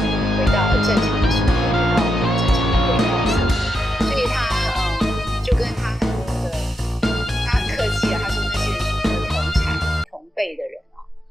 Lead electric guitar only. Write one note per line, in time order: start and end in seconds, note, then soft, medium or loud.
0.00 0.47 G#5 loud
0.47 0.99 F5 loud
0.98 1.24 D#5 loud
1.24 1.70 G#5 medium
1.74 1.99 F5 medium
1.98 2.24 D#5 medium
2.25 2.96 C#5 medium
2.99 3.23 D#5 loud
3.26 3.49 F5 loud
3.50 3.75 F5 loud
3.76 4.25 D#5 medium
4.26 4.49 D#5 medium
4.52 4.74 C5 medium
4.75 4.99 C5 medium
5.00 5.36 D#5 medium
7.03 7.29 F5 medium
7.29 7.52 G#5 loud
7.53 7.80 G#5 loud
7.79 8.28 F5 medium
8.30 8.56 F5 medium
8.57 8.80 D#5 medium
8.82 9.05 D#5 medium
9.06 9.31 D#5 loud
9.31 10.04 F5 medium